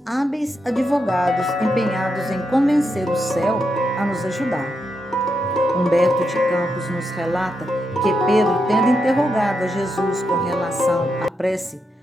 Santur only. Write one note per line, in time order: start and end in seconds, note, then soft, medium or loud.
0.69 1.08 E5 soft
0.76 1.48 C#5 medium
1.09 1.39 E5 medium
1.27 3.42 F#5 medium
1.39 1.82 E5 medium
1.49 1.61 C#5 medium
1.61 1.92 C5 medium
1.61 1.71 C#5 soft
1.82 4.13 E5 soft
1.86 3.13 C#5 medium
3.07 3.36 C5 medium
3.30 3.60 C#5 medium
3.42 3.82 B4 medium
3.61 3.82 C#5 medium
3.76 5.18 C5 medium
5.12 5.62 B4 medium
5.27 5.62 C#5 medium
5.56 5.75 C5 medium
5.69 6.04 B4 medium
5.86 6.04 C#5 medium
5.98 6.16 C5 medium
6.10 6.42 B4 medium
6.21 6.42 C#5 medium
6.36 7.68 C5 medium
7.68 8.02 C5 medium
7.96 8.68 B4 medium
8.04 8.52 G#4 medium
8.21 8.52 F#4 medium
8.46 8.81 G4 medium
8.59 8.78 C6 soft
8.59 10.27 C#6 soft
8.65 10.04 G#5 soft
8.65 10.46 B5 soft
8.72 10.28 B4 medium
8.72 10.04 F#5 soft
8.72 10.80 G5 soft
8.78 11.09 E5 medium
8.83 10.52 C#5 medium
9.98 11.28 G4 medium
10.29 10.85 B4 medium
10.52 10.85 C#5 medium
10.79 11.24 C5 medium
11.24 11.28 C5 medium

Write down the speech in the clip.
hábeis advogados empenhados em convencer o céu a nos ajudar. Humberto de Campos nos relata que Pedro, tendo interrogado a Jesus com relação à prece,